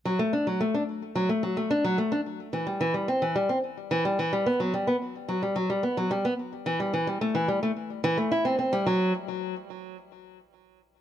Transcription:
\new Staff \with { instrumentName = "Nylon-string guitar" } { \clef bass \time 4/4 \key a \dorian \tempo 4 = 109 fis16 a16 d'16 fis16 a16 d'16 r8 fis16 a16 fis16 a16 d'16 fis16 a16 d'16 | r8 e16 g16 e16 g16 c'16 e16 g16 c'16 r8 e16 g16 e16 g16 | b16 fis16 g16 b16 r8 fis16 g16 fis16 g16 b16 fis16 g16 b16 r8 | e16 g16 e16 g16 a16 e16 g16 a16 r8 e16 a16 e'16 c'16 c'16 g16 |
fis8 r2. r8 | }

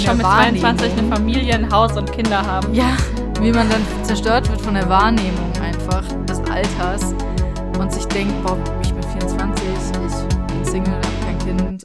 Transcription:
<<
  \new Staff \with { instrumentName = "Analog synth pad" } { \time 4/4 \key fis \dorian \tempo 4 = 82 << { b'1~ | b'1 | a'1~ | a'1 | } \\ { <cis cis' e'>1 | <gis dis' fis'>1 | <fis cis' e'>1~ | <fis cis' e'>1 | } >> }
  \new Staff \with { instrumentName = "Synth arpeggio sound" } { \clef bass \time 4/4 \key fis \dorian gis16 cis'16 gis16 e'16 gis16 gis'16 gis16 cis'16 gis16 e'16 gis16 gis'16 gis16 cis'16 gis16 e'16 | fis16 b16 fis16 dis'16 fis16 fis'16 fis16 b16 fis16 dis'16 fis16 fis'16 fis16 b16 fis16 dis'16 | fis16 cis'16 fis16 e'16 fis16 fis'16 fis16 cis'16 fis16 e'16 fis16 fis'16 fis16 cis'16 fis16 e'16 | fis16 cis'16 fis16 e'16 fis16 fis'16 fis16 cis'16 fis16 e'16 fis'16 fis16 a16 a16 fis16 fis16 | }
  \new Staff \with { instrumentName = "Detuned saw bass" } { \clef bass \time 4/4 \key fis \dorian cis,1 | gis,,1 | fis,,1~ | fis,,1 | }
  \new DrumStaff \with { instrumentName = "Drums" } \drummode { \time 4/4 <cymc hh bd>16 hh16 hh16 hh16 <hc hh sn>16 hh16 hh16 hh16 <hh bd>16 hh16 hh16 hh16 <hc hh sn>16 hh16 hh16 hh16 | <hh bd>16 hh16 hh16 hh16 <hc hh sn>16 hh16 hh16 hh16 <hh bd>16 <hh sn>16 hh16 hh16 <hc hh sn>16 hh16 hh16 hh16 | <hh bd>16 hh16 hh16 hh16 <hc hh sn>16 hh16 hh16 hh16 <hh bd>16 hh16 hh16 hh16 <hc hh sn>16 hh16 hh16 hh16 | <hh bd>16 hh16 hh16 hh16 <hc hh sn>16 hh16 hh16 hh16 <hh bd>16 <hh sn toml>16 hh16 hh16 <hc hh sn>16 hh16 hh16 hh16 | }
>>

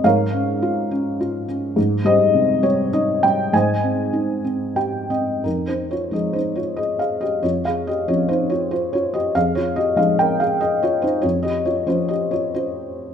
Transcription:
<<
  \new Staff \with { instrumentName = "Felt piano" } { \time 3/4 \key aes \major \tempo 4 = 95 << { f''2~ f''8 r8 | r8 ees''4 des''8 ees''8 g''8 | aes''2 g''8 ees''8 | \key f \minor \tuplet 3/2 { bes'8 c''8 des''8 ees''8 c''8 des''8 ees''8 f''8 ees''8 } |
\tuplet 3/2 { des''8 f''8 ees''8 des''8 c''8 des''8 c''8 des''8 ees''8 } | \tuplet 3/2 { f''8 des''8 ees''8 f''8 g''8 f''8 ees''8 des''8 c''8 } | \tuplet 3/2 { des''8 ees''8 des''8 c''8 ees''8 des''8 } c''4 | } \\ { <bes' des''>2~ <bes' des''>8 r8 | r8 <g' c''>4. r4 | <c'' ees''>2 r4 | \tuplet 3/2 { ees'8 ees'8 f'8 aes'8 ees'8 f'8 aes'8 aes'8 g'8 } |
\tuplet 3/2 { f'8 aes'8 g'8 f'8 ees'8 f'8 f'8 f'8 g'8 } | \tuplet 3/2 { aes'8 f'8 g'8 aes'8 bes'8 aes'8 aes'8 f'8 ees'8 } | \tuplet 3/2 { f'8 g'8 f'8 f'8 g'8 f'8 } f'4 | } >> }
  \new Staff \with { instrumentName = "Felt piano" } { \time 3/4 \key aes \major aes,8 des'8 f'8 des'8 f'8 des'8 | aes,8 g8 c8 g8 ees'8 g8 | aes,8 c'8 ees'8 c'8 g'8 c'8 | \key f \minor f,4 <f aes ees'>2 |
f,4 <f c' des'>2 | f,4 <f aes ees'>2 | f,4 <f c' des'>2 | }
>>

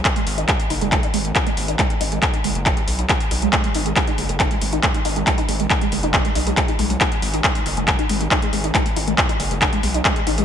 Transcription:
<<
  \new Staff \with { instrumentName = "Synth arpeggio sound" } { \clef bass \time 4/4 \key gis \phrygian \tempo 4 = 138 dis'16 gis16 r16 dis'16 gis16 r16 dis'16 gis16 r16 dis'16 gis16 r16 dis'16 gis16 r16 dis'16 | gis16 r16 dis'16 gis16 r16 dis'16 gis16 r16 dis'16 gis16 r16 dis'16 gis16 r16 dis'16 gis16 | gis16 gis16 dis'16 gis16 gis16 dis'16 gis16 gis16 dis'16 gis16 gis16 dis'16 gis16 gis16 dis'16 gis16 | gis16 dis'16 gis16 gis16 dis'16 gis16 gis16 dis'16 gis16 gis16 dis'16 gis16 gis16 dis'16 gis16 gis16 |
dis'16 gis16 gis16 dis'16 gis16 gis16 dis'16 gis16 gis16 dis'16 gis16 gis16 dis'16 gis16 gis16 dis'16 | gis16 gis16 dis'16 gis16 gis16 dis'16 gis16 gis16 dis'16 gis16 gis16 dis'16 gis16 gis16 dis'16 gis16 | }
  \new Staff \with { instrumentName = "Analog synth bass" } { \clef bass \time 4/4 \key gis \phrygian r8 gis,,8 r8 fis,,16 fis,,8 r16 gis,,8 r8 gis,,8 | r8 gis,,8 r8 fis,,16 fis,,8 r16 b,,8 r8 b,,8 | r8 gis,,8 r8 fis,,16 fis,,8 r16 gis,,8 r8 gis,,8 | r8 gis,,8 r8 fis,,16 fis,,8 r16 b,,8 r8 b,,8 |
r8 gis,,8 r8 fis,,16 fis,,8 r16 gis,,8 r8 gis,,8 | r8 gis,,8 r8 fis,,16 fis,,8 r16 b,,8 r8 a,,8 | }
  \new DrumStaff \with { instrumentName = "Drums" } \drummode { \time 4/4 <hc hh bd>16 hh16 hho16 hh16 <hc hh bd>16 hh16 hho16 hh16 <hc hh bd>16 hh16 hho16 hh16 <hc hh bd>16 hh16 hho16 hh16 | <hc hh bd>16 hh16 hho16 hh16 <hc hh bd>16 hh16 hho16 hh16 <hc hh bd>16 hh16 hho16 hh16 <hc hh bd>16 hh16 hho16 hh16 | <hc hh bd>16 hh16 hho16 hh16 <hc hh bd>16 hh16 hho16 hh16 <hc hh bd>16 hh16 hho16 hh16 <hc hh bd>16 hh16 hho16 hh16 | <hc hh bd>16 hh16 hho16 hh16 <hc hh bd>16 hh16 hho16 hh16 <hc hh bd>16 hh16 hho16 hh16 <hc hh bd>16 hh16 hho16 hh16 |
<hc hh bd>16 hh16 hho16 hh16 <hc hh bd>16 hh16 hho16 hh16 <hc hh bd>16 hh16 hho16 hh16 <hc hh bd>16 hh16 hho16 hh16 | <hc hh bd>16 hh16 hho16 hh16 <hc hh bd>16 hh16 hho16 hh16 <hc hh bd>16 hh16 hho16 hh16 <hc hh bd>16 hh16 hho16 hh16 | }
>>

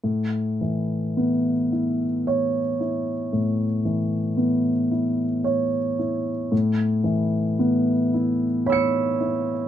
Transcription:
<<
  \new Staff \with { instrumentName = "Grand piano" } { \time 3/4 \key a \major \tempo 4 = 56 r2 cis''4 | r2. | r2 <cis'' b'' e''' cis''''>4 | }
  \new Staff \with { instrumentName = "Grand piano" } { \time 3/4 \key a \major a,8 e8 b8 e'4 e'8 | a,8 e8 b8 e'8 cis''8 e'8 | a,8 e8 b8 e'4 e'8 | }
>>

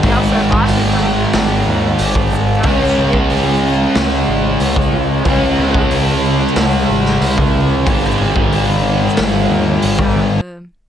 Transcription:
<<
  \new Staff \with { instrumentName = "Distorted electric guitar" } { \clef bass \time 4/4 \key gis \phrygian \tempo 4 = 92 <gis, dis gis>1 | <cis gis cis'>1 | <cis gis cis'>1 | <gis, dis gis>1 | }
  \new Staff \with { instrumentName = "Picked electric bass" } { \clef bass \time 4/4 \key gis \phrygian gis,,8 gis,,8 gis,,4 gis,,8 dis,8 gis,,8 gis,,8 | cis,8 cis,8 cis,4 cis,8 gis,,8 cis,8 cis,8 | cis,8 cis,8 cis,4 cis,8 gis,,8 cis,8 cis,8 | gis,,8 gis,,8 gis,,4 gis,,8 dis,8 gis,,8 gis,,8 | }
  \new DrumStaff \with { instrumentName = "Drums" } \drummode { \time 4/4 <hho bd>8. bd16 hho4 <hho sn>4 hho16 bd8. | <hho bd>8. bd16 hho4 <hho sn>4 hho16 bd8. | <hho bd>8. bd16 hho4 <hho sn>8. sn16 hho16 bd8. | <hho bd>8. bd16 hho4 <hho sn>4 hho16 bd8. | }
>>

